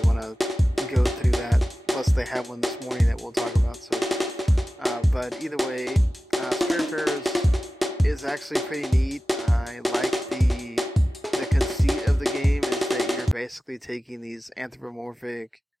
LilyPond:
\new DrumStaff \with { instrumentName = "Drums" } \drummode { \time 4/4 \tempo 4 = 162 <hho bd>8 hho8 <hho sn>16 sn16 <hho bd>8 <hho sn>8 <hho bd>16 <hho sn>16 r16 <hho bd>16 <hho sn>8 | <hho bd>16 sn16 hho8 <hho sn>8 <hho bd>8 hho16 sn16 hho8 <hho sn>8 hho16 sn16 | <hho bd>8 hho8 <hho sn>16 sn16 <hho bd>8 hho8 <hho sn>16 <hho sn>16 <hho sn>16 <hho sn>16 hho16 sn16 | <hho bd>16 sn16 hho8 <hho sn>8 <hho bd>8 hho16 sn16 hho8 <hho sn>8 hho16 sn16 |
<hho bd>8 hho8 <hho sn>16 sn16 <hho sn>16 <hho sn>16 <hho sn>16 <hho sn>16 hho16 sn16 <hho sn>16 hh16 <hho sn>16 <hho sn>16 | <hho bd>16 sn16 hho8 <hho sn>8 <hho bd>8 hho16 sn16 hho8 <hho sn>8 hho16 sn16 | <hho bd>8 hho8 <hho sn>16 sn16 <hho bd>8 hho8 <hho sn>16 <hho sn>16 <hho sn>16 <hho sn>16 hho16 sn16 | <hho bd>16 sn16 hho8 <hho sn>8 <hho bd>8 hho16 sn16 <hho sn>16 sn16 <hho bd>16 <hho sn>16 sn16 <hho bd>16 |
<hho sn>16 sn16 <hho bd>8 <hho sn>16 sn16 <hho bd>8 <hho sn>16 <hho sn>16 <hho sn>16 <hho sn>16 <hho sn>16 <hho sn>16 sn16 <hho bd>16 | }